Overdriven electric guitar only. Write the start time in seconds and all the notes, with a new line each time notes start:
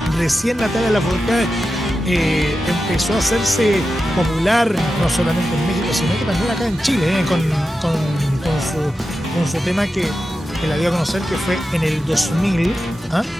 0.60 C3 G3 C4
1.11 A#2 F3 A#3
1.63 C3 G3 C4
1.90 C3 G3
2.16 C3 G3 C4
2.42 D#3 A#3 D#4
2.69 G3 D4 G4
2.94 F3 C4 F4
3.21 G3 D4 G4
3.73 C3 G3 C4
3.99 D#3 A#3 D#4
4.79 C3 G3 C4
5.04 A#2 F3 A#3
6.09 C3 G3 C4
6.35 C3 G3 C4
7.14 C3 G3 C4
8.46 F2 C3 F3
9.24 F2 C3 F3
10.55 C3 G3 C4
11.34 C3 G3 C4
12.66 A#2 F3 A#3